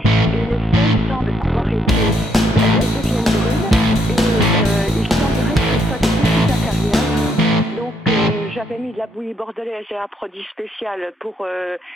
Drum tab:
HH |--------|oooooooo|oooooooo|oooooooo|
SD |--------|--o---o-|--o---o-|--o---o-|
BD |--------|o-------|o-------|o-------|

HH |--------|
SD |--------|
BD |--------|